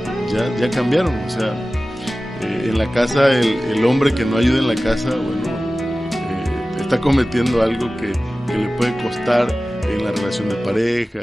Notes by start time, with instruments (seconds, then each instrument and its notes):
Already playing: string machine B2 F#3 A3 D#5, clean electric guitar F#3 A3 D#4
0.05 clean electric guitar B2 G#4, closed hi-hat
0.39 clean electric guitar A3, closed hi-hat
0.72 clean electric guitar D#4 F#4, snare, closed hi-hat
1.06 clean electric guitar A3, kick, closed hi-hat
1.40 clean electric guitar F#3, closed hi-hat
1.73 clean electric guitar D#4, kick, closed hi-hat
2.07 clean electric guitar A3, snare, closed hi-hat
2.42 clean electric guitar F#3, closed hi-hat
2.75 clean electric guitar B2, string machine B3 D#4 F#4, kick, closed hi-hat
3.09 clean electric guitar B3 G#4, closed hi-hat
3.42 clean electric guitar D#4 A4, snare, closed hi-hat
3.76 clean electric guitar B3, closed hi-hat
4.10 clean electric guitar F#3 C#4, kick, closed hi-hat
4.43 clean electric guitar D#4, kick, closed hi-hat
4.77 clean electric guitar B3, snare, closed hi-hat
5.11 clean electric guitar F#3, closed hi-hat
5.44 string machine E2 E3 G3, clean electric guitar E3 E4, closed hi-hat
5.79 clean electric guitar B3, closed hi-hat
6.12 clean electric guitar F#4, snare, closed hi-hat
6.46 clean electric guitar B3, kick, closed hi-hat
6.79 clean electric guitar G3, closed hi-hat
7.13 clean electric guitar F#4, kick, closed hi-hat
7.46 clean electric guitar B3, snare, closed hi-hat
7.81 clean electric guitar G3, closed hi-hat
8.14 clean electric guitar B2, string machine B2 F#3 A3 D#5, kick, closed hi-hat
8.48 clean electric guitar A3 G#4, closed hi-hat
8.81 clean electric guitar C#4 F#4, snare, closed hi-hat
8.99 clean electric guitar D#4
9.16 clean electric guitar A3, closed hi-hat
9.49 clean electric guitar F#3 C#5, kick, closed hi-hat
9.83 clean electric guitar D#4 B4, kick, closed hi-hat
10.16 clean electric guitar A3, snare, closed hi-hat
10.50 clean electric guitar F#3, closed hi-hat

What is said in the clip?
ya, ya cambiaron, o sea, eh, en la casa el, el, hombre que no ayuda en la casa, bueno, eh, está cometiendo algo que, que le puede costar en la relación de pareja